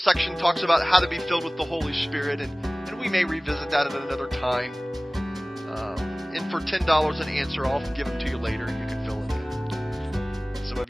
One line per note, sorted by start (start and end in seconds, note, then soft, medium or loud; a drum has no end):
0.14 0.96 E3 medium
0.14 0.41 D4 soft
0.14 0.41 G4 soft
0.14 0.42 B4 soft
0.14 kick soft
0.14 snare soft
0.35 snare soft
0.56 0.94 D4 soft
0.56 0.94 G4 soft
0.56 0.94 B4 medium
0.56 cross-stick soft
0.56 snare soft
0.76 kick soft
0.76 snare soft
0.97 1.79 B2 medium
0.97 1.10 D4 soft
0.97 1.10 G4 soft
0.97 1.10 B4 medium
0.97 kick soft
0.97 snare soft
1.17 1.77 D4 soft
1.17 1.77 G4 medium
1.17 1.77 B4 medium
1.17 cross-stick soft
1.17 snare soft
1.39 snare soft
1.60 kick soft
1.60 snare soft
1.80 2.62 A2 medium
1.80 2.61 G3 soft
1.80 2.61 C#4 soft
1.80 2.61 F#4 soft
1.80 kick soft
1.80 cross-stick soft
1.80 snare soft
2.01 snare soft
2.22 snare soft
2.43 kick soft
2.43 snare soft
2.63 3.45 E3 medium
2.63 3.02 G3 medium
2.63 3.02 C#4 soft
2.63 3.02 F#4 medium
2.63 kick soft
2.63 cross-stick soft
2.63 snare soft
2.85 snare soft
3.04 3.33 G3 soft
3.04 3.33 C#4 soft
3.04 3.34 F#4 medium
3.04 cross-stick soft
3.04 snare soft
3.27 kick soft
3.27 snare soft
3.48 4.29 E3 medium
3.48 3.75 D4 soft
3.48 3.75 G4 soft
3.48 3.75 B4 soft
3.48 kick soft
3.48 snare soft
3.69 snare soft
3.89 4.28 D4 soft
3.89 4.28 G4 soft
3.89 4.28 B4 medium
3.89 cross-stick soft
3.89 snare soft
4.10 kick soft
4.10 snare soft
4.31 5.12 B2 medium
4.31 4.43 D4 soft
4.31 4.43 G4 medium
4.31 4.43 B4 medium
4.31 kick medium
4.31 snare soft
4.51 5.11 D4 soft
4.51 5.11 G4 soft
4.51 5.11 B4 medium
4.51 cross-stick medium
4.51 snare soft
4.73 snare soft
4.93 kick soft
4.93 snare soft
5.14 5.96 A2 medium
5.14 5.94 G3 medium
5.14 5.95 C#4 soft
5.14 5.95 F#4 soft
5.14 kick soft
5.14 cross-stick soft
5.14 snare soft
5.34 snare soft
5.56 snare soft
5.76 kick soft
5.76 snare soft
5.96 6.79 E3 medium
5.96 6.36 G3 soft
5.96 6.36 C#4 soft
5.96 6.36 F#4 soft
5.96 kick soft
5.96 cross-stick medium
5.96 snare soft
6.17 snare soft
6.38 6.67 G3 soft
6.38 6.67 C#4 soft
6.38 6.67 F#4 soft
6.38 cross-stick medium
6.38 snare soft
6.59 kick soft
6.59 snare soft
6.80 7.60 D2 medium
6.80 7.62 D3 soft
6.80 6.93 F#3 soft
6.80 6.93 B3 soft
6.80 6.93 E4 medium
6.80 kick soft
6.80 snare soft
7.01 7.60 F#3 medium
7.01 7.61 B3 medium
7.01 7.61 E4 medium
7.01 snare soft
7.21 cross-stick soft
7.21 snare soft
7.43 kick soft
7.43 snare soft
7.63 7.83 A1 medium
7.63 8.45 A2 medium
7.63 7.91 F#3 medium
7.63 7.91 B3 soft
7.63 7.91 E4 medium
7.63 kick medium
7.63 snare soft
7.84 8.23 A1 medium
7.84 cross-stick medium
7.84 snare soft
8.05 8.45 F#3 soft
8.05 8.45 B3 medium
8.05 8.46 E4 medium
8.05 snare soft
8.25 8.45 D2 medium
8.25 kick soft
8.25 snare soft
8.46 9.26 A1 medium
8.46 9.28 A2 soft
8.46 8.64 G3 soft
8.46 8.64 C4 soft
8.46 8.64 E4 medium
8.46 kick soft
8.46 cross-stick medium
8.46 snare soft
8.67 9.27 G3 medium
8.67 9.27 C4 medium
8.67 9.27 E4 medium
8.67 snare soft
8.88 snare soft
9.09 kick soft
9.09 snare soft
9.29 9.49 D2 medium
9.29 10.11 D3 medium
9.29 9.68 A3 medium
9.29 9.68 C4 medium
9.29 9.69 F#4 medium
9.29 kick medium
9.29 cross-stick medium
9.29 snare soft
9.50 9.89 A1 medium
9.50 snare soft
9.71 10.11 A3 medium
9.71 10.12 C4 soft
9.71 10.12 F#4 medium
9.71 cross-stick medium
9.71 snare soft
9.92 10.12 D2 medium
9.92 kick soft
9.92 snare soft
10.12 10.84 G1 medium
10.12 10.84 G3 soft
10.12 10.73 D4 soft
10.12 10.73 F#4 medium
10.12 10.73 B4 medium
10.12 kick medium
10.12 snare soft
10.33 snare soft
10.54 cross-stick soft
10.54 snare soft
10.75 10.84 D4 medium
10.75 10.84 F#4 medium
10.75 10.84 B4 medium
10.75 kick soft
10.75 snare soft